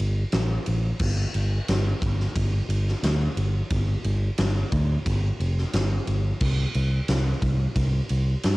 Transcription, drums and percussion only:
0.32 snare, ride
0.66 ride
1.00 kick, crash
1.34 ride
1.68 snare, ride
2.02 kick, ride
2.20 snare
2.36 kick, ride
2.70 ride
2.88 snare
3.03 snare, ride
3.37 ride
3.70 kick, ride
4.04 ride
4.38 snare, ride
4.72 kick, ride
5.06 kick, ride
5.40 ride
5.58 snare
5.73 snare, ride
6.07 ride
6.40 kick, crash
6.74 ride
7.08 snare, ride
7.42 kick, ride
7.76 kick, ride
8.09 ride
8.43 snare, ride

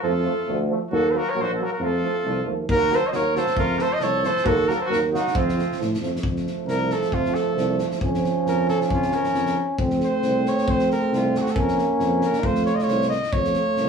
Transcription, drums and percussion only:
2.69 kick
2.92 snare
3.13 snare
3.35 snare
3.46 snare
3.57 kick
3.79 snare
4.00 snare
4.24 snare
4.36 snare
4.46 kick
4.69 snare
4.92 snare
5.15 snare
5.27 snare
5.35 kick
5.49 snare
5.59 snare
5.72 snare
5.81 snare
5.94 snare
6.03 snare
6.16 snare
6.23 kick
6.36 snare
6.47 snare
6.68 snare
6.90 snare
7.01 snare
7.12 kick
7.25 snare
7.35 snare
7.57 snare
7.79 snare
7.91 snare
8.01 kick
8.14 snare
8.24 snare
8.46 snare
8.69 snare
8.81 snare
8.90 kick
9.02 snare
9.12 snare
9.24 snare
9.34 snare
9.46 snare
9.79 kick
9.90 snare
10.01 snare
10.22 snare
10.46 snare
10.58 snare
10.68 kick
10.79 snare
10.91 snare
11.13 snare
11.35 snare
11.46 snare
11.56 kick
11.68 snare
11.78 snare
12.00 snare
12.21 snare
12.33 snare
12.43 kick
12.55 snare
12.66 snare
12.79 snare
12.88 snare
13.01 snare
13.11 snare
13.23 snare
13.33 kick
13.45 snare
13.54 snare
13.76 snare

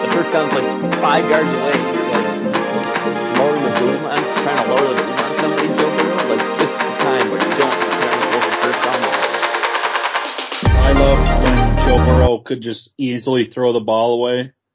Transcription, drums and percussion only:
0.01 closed hi-hat
0.06 closed hi-hat
0.11 clap, closed hi-hat
0.31 closed hi-hat
0.52 clap, closed hi-hat
0.62 closed hi-hat
0.72 closed hi-hat
0.92 clap, closed hi-hat
1.12 closed hi-hat
1.33 clap, closed hi-hat
1.53 closed hi-hat
1.58 closed hi-hat
1.63 closed hi-hat
1.68 closed hi-hat
1.73 clap, closed hi-hat
1.94 closed hi-hat
2.14 clap, closed hi-hat
2.24 closed hi-hat
2.34 closed hi-hat
2.54 clap, closed hi-hat
2.75 closed hi-hat
2.95 clap, closed hi-hat
3.15 closed hi-hat
3.20 closed hi-hat
3.26 closed hi-hat
3.31 closed hi-hat
3.35 clap, closed hi-hat
3.56 closed hi-hat
3.76 clap, closed hi-hat
3.86 closed hi-hat
3.96 closed hi-hat
4.17 clap, closed hi-hat
4.37 clap, closed hi-hat
4.57 clap, closed hi-hat
4.78 clap, open hi-hat
4.83 closed hi-hat
4.88 closed hi-hat
4.93 closed hi-hat
4.98 clap, closed hi-hat
5.18 clap, closed hi-hat
5.38 clap, closed hi-hat
5.49 closed hi-hat
5.58 clap, closed hi-hat
5.79 clap, closed hi-hat
5.99 clap, closed hi-hat
6.19 clap, closed hi-hat
6.39 clap, open hi-hat
6.45 closed hi-hat
6.50 closed hi-hat
6.55 closed hi-hat
6.60 clap, closed hi-hat
6.80 clap, closed hi-hat
7.00 clap, closed hi-hat
7.11 closed hi-hat
7.20 clap, closed hi-hat
7.41 clap, closed hi-hat
7.51 clap
7.61 clap, closed hi-hat
7.71 clap
7.81 clap, closed hi-hat
7.92 clap
8.02 clap, open hi-hat
8.07 closed hi-hat
8.12 clap, closed hi-hat
8.17 closed hi-hat
8.22 clap, closed hi-hat
8.32 clap
8.42 clap, closed hi-hat
8.53 clap
8.62 clap, closed hi-hat
8.73 clap, closed hi-hat
8.83 clap, closed hi-hat
8.93 clap
9.03 clap, closed hi-hat
9.13 clap
9.23 clap, closed hi-hat
9.34 clap
9.43 clap, closed hi-hat
9.54 clap
9.64 clap, open hi-hat
9.69 closed hi-hat
9.74 clap, closed hi-hat
9.79 closed hi-hat
9.84 clap, closed hi-hat
9.94 clap
10.04 clap, closed hi-hat
10.15 clap
10.25 snare
10.38 snare
10.52 snare
10.65 kick, closed hi-hat, crash
10.86 closed hi-hat
11.06 closed hi-hat
11.26 open hi-hat
11.31 closed hi-hat
11.37 closed hi-hat
11.42 closed hi-hat
11.47 clap, closed hi-hat
11.67 closed hi-hat
11.87 closed hi-hat
11.97 closed hi-hat
12.07 closed hi-hat

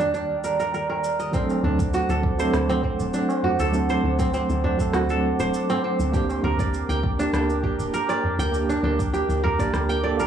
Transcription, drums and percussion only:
0.00 cabasa
0.14 cabasa
0.44 cabasa
0.60 cabasa
0.74 cabasa
0.90 tabla na
1.04 cabasa
1.20 cabasa
1.33 kick, cabasa
1.49 tabla na, cabasa
1.64 tabla ge
1.79 kick, cabasa
1.94 cabasa
2.09 tabla tin, cabasa
2.23 kick
2.39 cabasa
2.54 cross-stick, cabasa
2.70 cabasa
2.83 kick
2.99 tabla tin, cabasa
3.14 cabasa
3.29 tabla na, cabasa
3.43 tabla ge
3.59 tabla tin, cabasa
3.74 cabasa
3.90 cabasa
4.03 tabla na
4.19 kick, cabasa
4.34 cabasa
4.49 tabla tin, cabasa
4.64 tabla ge
4.79 kick, cabasa
4.93 cross-stick, cabasa
5.09 cabasa
5.40 cabasa
5.54 cabasa
5.70 tabla na, cabasa
6.00 cabasa
6.13 kick, cabasa
6.29 tabla na, cabasa
6.43 tabla ge
6.59 kick, cabasa
6.74 cabasa
6.89 tabla tin, cabasa
7.03 kick
7.20 cabasa
7.34 cross-stick, cabasa
7.50 cabasa
7.63 kick
7.80 tabla tin, cabasa
7.94 cabasa
8.09 tabla na, cabasa
8.24 tabla ge
8.39 tabla tin, cabasa
8.54 cabasa
8.70 cabasa
8.84 tabla na
8.99 kick, cabasa
9.14 cabasa
9.30 tabla tin, cabasa
9.45 tabla ge
9.59 kick, cabasa
9.74 cross-stick, cabasa
9.90 cabasa
10.20 cabasa

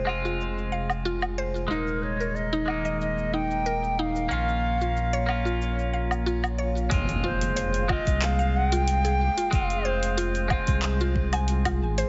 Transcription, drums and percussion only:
0.07 low woodblock
0.25 shaker
0.41 shaker
0.58 shaker
0.90 low woodblock, shaker
1.06 shaker
1.22 low woodblock, shaker
1.56 shaker
1.71 shaker
1.88 shaker
2.21 shaker
2.36 shaker
2.54 shaker
2.68 low woodblock
2.86 shaker
3.01 shaker
3.18 shaker
3.51 shaker
3.66 shaker
3.84 shaker
4.16 shaker
4.31 shaker
4.49 shaker
4.81 shaker
4.97 shaker
5.14 shaker
5.29 low woodblock
5.46 shaker
5.62 shaker
5.79 shaker
6.11 low woodblock, shaker
6.27 shaker
6.44 low woodblock, shaker
6.77 shaker
6.91 kick, open hi-hat, shaker
7.09 open hi-hat, shaker
7.41 open hi-hat, shaker
7.57 open hi-hat, shaker
7.74 open hi-hat, shaker
7.89 kick, low woodblock
8.07 kick, open hi-hat, shaker
8.22 clap, open hi-hat, shaker
8.40 shaker
8.72 open hi-hat, shaker
8.88 open hi-hat, shaker
9.05 open hi-hat, shaker
9.38 open hi-hat, shaker
9.53 kick, open hi-hat, shaker
9.70 open hi-hat, shaker
10.03 open hi-hat, shaker
10.18 open hi-hat, shaker
10.35 open hi-hat, shaker
10.50 kick, low woodblock
10.67 kick, open hi-hat, shaker
10.82 clap, open hi-hat, shaker
11.00 shaker
11.16 kick
11.33 open hi-hat, low woodblock, shaker
11.48 open hi-hat, shaker
11.65 kick, open hi-hat, low woodblock, shaker
11.98 open hi-hat, shaker

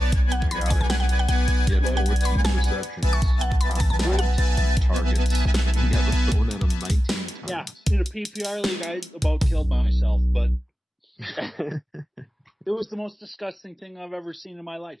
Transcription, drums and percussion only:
0.12 kick, closed hi-hat
0.32 closed hi-hat
0.42 kick
0.51 closed hi-hat
0.61 closed hi-hat
0.66 closed hi-hat
0.70 kick, open hi-hat
0.90 snare, closed hi-hat
1.09 closed hi-hat
1.29 closed hi-hat
1.48 closed hi-hat
1.67 kick, closed hi-hat
1.87 closed hi-hat
2.06 closed hi-hat
2.16 closed hi-hat
2.21 closed hi-hat
2.25 open hi-hat
2.45 snare, closed hi-hat
2.64 closed hi-hat
2.83 closed hi-hat
3.03 closed hi-hat
3.22 kick, closed hi-hat
3.41 closed hi-hat
3.52 kick
3.61 closed hi-hat
3.71 closed hi-hat
3.75 closed hi-hat
3.80 kick, open hi-hat
3.99 snare, closed hi-hat
4.19 closed hi-hat
4.38 closed hi-hat
4.57 closed hi-hat
4.77 kick, closed hi-hat
4.96 closed hi-hat
5.16 closed hi-hat
5.26 closed hi-hat
5.30 closed hi-hat
5.35 open hi-hat
5.54 snare, closed hi-hat
5.74 closed hi-hat
5.93 closed hi-hat
6.12 closed hi-hat
6.32 kick, closed hi-hat
6.51 closed hi-hat
6.61 kick
6.70 closed hi-hat
6.81 closed hi-hat
6.85 closed hi-hat
6.90 kick, open hi-hat
7.09 snare, closed hi-hat
7.28 closed hi-hat
7.48 closed hi-hat
7.67 closed hi-hat
7.86 kick, closed hi-hat
8.06 closed hi-hat
8.25 closed hi-hat
8.36 closed hi-hat
8.40 closed hi-hat
8.45 open hi-hat
8.64 snare, closed hi-hat
8.83 closed hi-hat
9.03 closed hi-hat
9.22 kick, closed hi-hat
9.41 kick, floor tom, open hi-hat

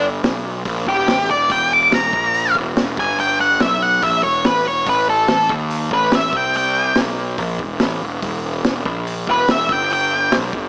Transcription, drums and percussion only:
0.24 snare, open hi-hat
0.65 kick, open hi-hat
0.87 kick
1.08 snare, open hi-hat
1.50 kick, open hi-hat
1.92 snare, open hi-hat
2.13 kick
2.34 open hi-hat
2.55 kick
2.77 snare, open hi-hat
2.97 kick
3.19 open hi-hat
3.60 snare, open hi-hat
4.02 kick, open hi-hat
4.45 snare, open hi-hat
4.87 kick, open hi-hat
5.28 snare, open hi-hat
5.49 kick
5.70 open hi-hat
5.91 kick
6.12 snare, open hi-hat
6.33 kick
6.54 open hi-hat
6.95 snare, open hi-hat
7.38 kick, open hi-hat
7.59 kick
7.80 snare, open hi-hat
8.22 kick, open hi-hat
8.64 snare, open hi-hat
8.86 kick
9.07 open hi-hat
9.27 kick
9.48 snare, open hi-hat
9.69 kick
9.90 open hi-hat
10.32 snare, open hi-hat
10.53 kick

